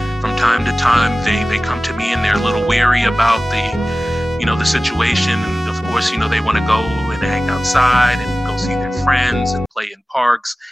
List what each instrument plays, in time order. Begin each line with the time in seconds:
Already playing: fingered electric bass G#1, steel-string acoustic guitar F#3 B3 C#4 F#4, trumpet F#4
0.22 steel-string acoustic guitar F#3 B3 C#4 F#4, trumpet F#4
0.57 fingered electric bass F#1, steel-string acoustic guitar F#3 B3 C#4 F#4, trumpet G#4
0.93 fingered electric bass F#1, steel-string acoustic guitar F#2 C#3 F#3 B3 C#4 F#4
1.27 fingered electric bass E1, steel-string acoustic guitar E3 G#3 B3 E4 F#4, trumpet F#4
1.63 trumpet E4
1.97 steel-string acoustic guitar B3 E4 F#4, trumpet F#4
2.15 fingered electric bass E1
2.33 fingered electric bass F#1, steel-string acoustic guitar E3 G#3 B3 E4 F#4, trumpet G#4
2.67 fingered electric bass G#1, steel-string acoustic guitar B3 E4 F#4
3.01 steel-string acoustic guitar G#3 B3 E4 F#4, trumpet B4
3.36 fingered electric bass F#1, steel-string acoustic guitar B3 E4 F#4
3.72 fingered electric bass E1, steel-string acoustic guitar E3 G#3 B3 E4 F#4, trumpet B4
4.08 fingered electric bass E1
4.41 fingered electric bass D#2, steel-string acoustic guitar D#3 F#3 A#3 C#4 F#4, trumpet G#4
4.76 steel-string acoustic guitar A#3 C#4 F#4
4.95 fingered electric bass E2
5.11 fingered electric bass F#2, steel-string acoustic guitar D#3 F#3 A#3 C#4 F#4, trumpet F#4
5.46 fingered electric bass E2, steel-string acoustic guitar A#3 C#4 F#4
5.81 steel-string acoustic guitar F#3 A#3 C#4 F#4, trumpet F#4
6.15 fingered electric bass D#2, steel-string acoustic guitar A#3 C#4 F#4, trumpet G#4
6.51 fingered electric bass D#2, steel-string acoustic guitar D#3 F#3 A#3 C#4 F#4, trumpet A#4
6.86 fingered electric bass C#2
7.21 fingered electric bass F#1, steel-string acoustic guitar F#2 C#3 F#3 B3 C#4 F#4, trumpet B4
7.55 steel-string acoustic guitar F#3 B3 C#4 F#4
7.74 fingered electric bass G#1
7.91 fingered electric bass A#1, steel-string acoustic guitar F#2 C#3 F#3 B3 C#4 F#4
8.26 fingered electric bass G#1, steel-string acoustic guitar F#3 B3 C#4 F#4
8.60 steel-string acoustic guitar F#3 B3 C#4 F#4
8.95 fingered electric bass F#1, steel-string acoustic guitar F#3 B3 C#4 F#4
9.30 fingered electric bass F#1, steel-string acoustic guitar F#2 C#3 F#3 B3 C#4 F#4